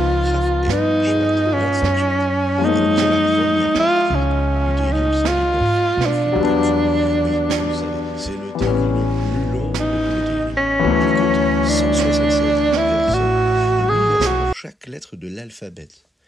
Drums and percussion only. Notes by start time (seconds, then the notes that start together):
0.69 brush sweep, snare, hi-hat pedal
1.84 brush sweep, snare
2.97 brush sweep, snare, hi-hat pedal
3.75 snare
4.12 brush sweep
5.25 brush sweep, snare, hi-hat pedal
6.01 snare
6.38 brush sweep
7.50 brush sweep, snare, hi-hat pedal
8.62 brush sweep, snare
9.74 brush sweep, snare, hi-hat pedal
10.85 brush sweep
11.98 brush sweep, snare, hi-hat pedal
12.72 snare
13.10 brush sweep
14.21 brush sweep, snare, hi-hat pedal